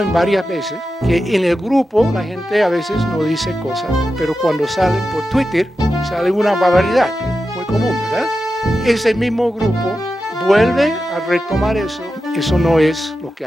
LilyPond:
<<
  \new Staff \with { instrumentName = "Bandoneon" } { \time 4/4 \key a \minor \tempo 4 = 126 <gis' gis''>16 <e' e''>8 <e' e''>4. r4. r16 | <a' a''>16 <f' f''>8 <g' g''>8 <a' a''>16 <f' f''>4 <e' e''>4 <f' f''>8 | <c'' c'''>16 <a' a''>16 <b' b''>8 <c'' c'''>16 <b' b''>16 <a' a''>2 r8 | <a' a''>16 <f' f''>8 <g' g''>8 <a' a''>16 <f' f''>4 <e' e''>4 <gis' gis''>8 |
<a' a''>2. r4 | <a' a''>16 <f' f''>8 <g' g''>8 <a' a''>16 <f' f''>4 <e' e''>4 <f' f''>8 | <g' g''>16 <e' e''>16 <d' d''>8 <e' e''>16 <c' c''>16 <d' d''>2 r8 | }
  \new Staff \with { instrumentName = "Violin section" } { \time 4/4 \key a \minor gis'16 e'8 e'4. r4. r16 | a'16 f'8 g'8 a'16 f'4 e'4 f'8 | c''16 a'16 b'8 c''16 b'16 a'2 r8 | a'16 f'8 g'8 a'16 f'4 e'4 gis'8 |
a'2. r4 | a'16 f'8 g'8 a'16 f'4 e'4 f'8 | g'16 e'16 d'8 e'16 c'16 d'2 r8 | }
  \new Staff \with { instrumentName = "Grand piano" } { \clef bass \time 4/4 \key a \minor <e, e gis b gis'>8 r4. <b,, b, e gis b gis'>8 r8 <e, e>8 r8 | <a,, a, e a c' a'>8 r4. <a,, a, f a c' a'>8 r8 <a,, a,>8 r8 | <c, c e g c' g'>8 r4. <a,, a, e a cis' g'>8 r8 <e,, e,>8 r8 | <d, d a c' f'>8 r4. <e, e gis b gis'>8 r8 <b,, b,>8 r8 |
<a,, a, e a c' a'>8 r4. <e,, e, e a c' a'>8 r8 <a,, a,>8 r8 | <a,, a, e a c' a'>8 r4. <f, f a c' a'>8 r4. | <c, c e g c' g'>8 r4. <d, d f a f'>8 r4. | }
  \new Staff \with { instrumentName = "Double bass" } { \clef bass \time 4/4 \key a \minor e,8 r4. b,,8 r8 e,8 r8 | a,,8 r4. a,,8 r8 a,,8 r8 | c,8 r4. a,,8 r8 e,,8 r8 | d,8 r4. e,8 r8 b,,8 r8 |
a,,8 r4. e,,8 r8 a,,8 r8 | a,,8 r4. f,8 r4. | c,8 r4. d,8 r4. | }
>>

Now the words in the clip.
en varias veces que en el grupo la gente a veces no dice cosas, pero cuando salen por Twitter sale una barbaridad, que es muy común, ¿verdad? Ese mismo grupo vuelve a retomar eso, eso no es lo que